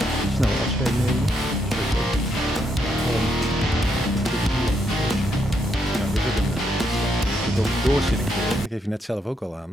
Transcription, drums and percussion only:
0.00 snare, open hi-hat
0.43 kick, crash
0.55 snare
0.86 snare, open hi-hat
1.28 kick, open hi-hat
1.40 snare
1.71 snare, open hi-hat
1.92 kick
2.13 kick, open hi-hat
2.25 snare
2.56 snare, open hi-hat
2.77 kick
2.98 open hi-hat
3.41 snare
3.51 high tom
3.61 mid tom
3.72 floor tom
3.82 kick, open hi-hat
4.16 snare
4.25 snare, open hi-hat
4.46 kick
4.68 kick, open hi-hat
5.10 snare, open hi-hat
5.52 kick, open hi-hat
5.74 kick
5.85 snare
5.94 snare, open hi-hat
6.16 kick
6.37 kick, open hi-hat
6.80 snare, open hi-hat
6.92 snare
7.22 kick, crash
7.55 snare
7.64 snare, open hi-hat
7.86 kick
8.08 kick, open hi-hat
8.51 snare, open hi-hat
8.62 snare

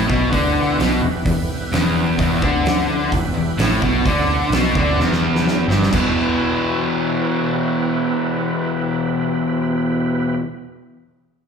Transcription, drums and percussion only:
0.10 kick
0.33 kick, open hi-hat
0.80 snare, open hi-hat
1.26 kick, open hi-hat
1.73 snare, open hi-hat
2.19 kick, open hi-hat
2.42 kick
2.66 snare, open hi-hat
3.12 kick, open hi-hat
3.59 snare, open hi-hat
3.82 kick
4.06 kick, open hi-hat
4.52 snare, open hi-hat
4.75 kick
5.00 snare
5.12 snare
5.36 snare
5.47 snare
5.70 snare
5.83 snare
5.93 kick, crash

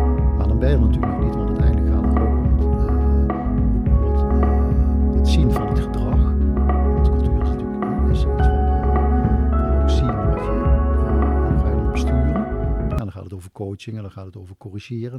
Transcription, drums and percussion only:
0.18 kick, open hi-hat, cabasa
0.34 cabasa
0.46 cabasa
0.62 cabasa
0.75 open hi-hat, cabasa
0.90 kick, cabasa
1.03 snare, cabasa
1.19 kick, cabasa
1.31 open hi-hat, cabasa
1.47 cabasa
1.60 kick, cabasa
1.88 open hi-hat, cabasa
2.04 snare, cabasa
2.17 snare, cabasa
2.45 kick, open hi-hat, cabasa
2.61 cabasa
2.73 kick, cabasa
2.89 snare, cabasa
3.01 open hi-hat, cabasa
3.17 cabasa
3.30 snare, cabasa
3.45 cabasa
3.58 kick, open hi-hat, cabasa
3.74 cabasa
3.86 kick, cabasa
4.15 open hi-hat, cabasa
4.30 snare, cabasa
4.43 snare, cabasa
4.71 kick, open hi-hat, cabasa
4.87 cabasa
5.00 cabasa
5.15 cabasa
5.28 open hi-hat, cabasa
5.43 kick, cabasa
5.56 snare, cabasa
5.72 kick, cabasa
5.84 open hi-hat, cabasa
6.00 cabasa
6.13 kick, cabasa
6.41 open hi-hat, cabasa
6.57 snare, cabasa
6.69 snare, cabasa
6.97 kick, open hi-hat, cabasa
7.13 cabasa
7.26 kick, cabasa
7.41 snare, cabasa
7.54 open hi-hat, cabasa
7.70 cabasa
7.82 snare, cabasa
7.98 cabasa
8.11 kick, open hi-hat, cabasa
8.27 cabasa
8.39 kick, cabasa
8.68 open hi-hat, cabasa
8.83 snare, cabasa
8.96 snare, cabasa
9.24 kick, open hi-hat, frame drum, cabasa
9.39 cabasa
9.52 cabasa
9.68 cabasa
9.81 open hi-hat, cabasa
9.96 kick, cabasa
10.09 snare, cabasa
10.24 kick, cabasa
10.37 open hi-hat, cabasa
10.53 cabasa
10.65 kick, cabasa
10.94 open hi-hat, cabasa
11.09 snare, cabasa
11.22 snare, cabasa
11.50 kick, open hi-hat, frame drum, cabasa
11.66 cabasa
11.79 kick, cabasa
11.95 snare, cabasa
12.07 open hi-hat, cabasa
12.23 cabasa
12.36 snare, cabasa
12.51 cabasa
12.64 kick, open hi-hat, cabasa
12.80 frame drum, cabasa
12.92 kick, cabasa

